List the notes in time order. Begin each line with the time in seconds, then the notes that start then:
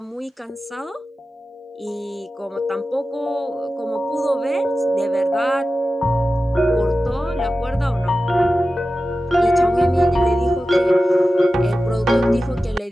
0.49 A#4 C#5
1.18 F5
1.87 A#5
2.57 A#4
3.26 F5
3.95 A#5
4.64 A#4
5.32 F5
6.01 A#1 A#5
6.55 F4 F#4 D#5
6.70 A#4
7.06 F1
7.39 F5
7.74 A#1
8.08 A#5
8.28 F4 F#4 F5
8.43 F1
8.77 A#4
9.31 F4 F#4 F5
9.46 F5
9.81 F1
10.15 C#2 A#5
10.50 F1
10.69 F4 F#4 C#5
11.54 A#1, darbuka tek
11.73 darbuka tek
12.07 A#3 F4 G#4 C#5, darbuka tek
12.22 darbuka tek
12.42 darbuka tek
12.57 F1